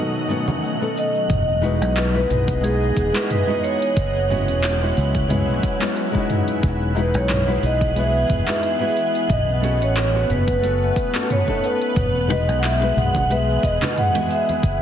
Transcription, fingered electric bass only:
1.30 E1
1.82 B1
2.30 B1
2.97 E1
3.97 F#1
4.49 E1
4.97 C#2
6.63 E1
7.15 B1
7.63 B1
8.30 E1
9.30 B1
9.81 A1
10.30 F#1
11.96 E1
12.49 B1
12.97 B1
13.63 E1
14.63 F#1

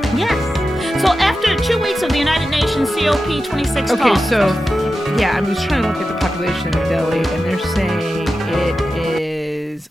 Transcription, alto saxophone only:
Already playing: D4
0.58 F#4
0.83 E4
1.34 G#4
1.60 B4
2.63 A4
2.89 G#4
3.40 F#4
3.66 E4
4.70 A4
4.94 G#4
5.47 F#4
5.73 E4
6.76 C#5
7.01 B4
7.52 A4
7.78 G#4
8.80 G#4
9.06 F#4

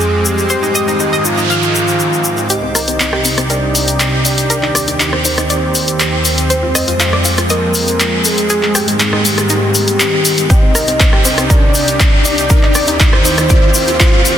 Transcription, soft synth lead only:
Already playing: G#4
0.25 G4
1.25 F4
2.50 D#5
3.50 D5
4.25 D5
5.25 C5
6.50 C5
7.50 A#4
8.25 G#4
9.25 G4
10.50 D#5
11.50 D5
12.25 D5
13.25 C5

